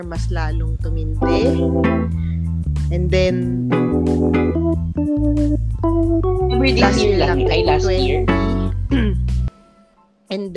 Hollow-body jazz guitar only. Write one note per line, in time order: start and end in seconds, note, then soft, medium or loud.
1.84 2.03 A3 medium
1.84 2.03 C4 medium
1.84 2.03 G4 medium
1.84 2.03 B4 medium
3.72 3.90 E3 medium
3.72 3.90 D4 soft
3.72 3.91 G#4 soft
3.72 3.91 B4 medium
4.34 4.52 E3 soft
4.34 4.53 D4 medium
4.34 4.53 G#4 medium
4.34 4.53 B4 medium
6.83 7.01 A3 medium
6.83 7.01 C4 medium
6.83 7.02 F#4 medium
6.83 7.02 B4 medium
8.28 8.65 F#3 medium
8.28 8.66 C#4 medium
8.28 8.66 E4 medium
8.28 8.66 A4 medium